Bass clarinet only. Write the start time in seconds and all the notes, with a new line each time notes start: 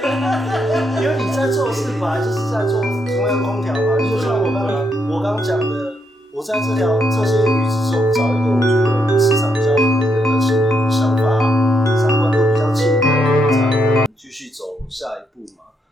0.03 A2
1.66 A2
3.29 A2
4.91 A2
6.52 A2
8.15 A2
9.78 A2
13.03 A2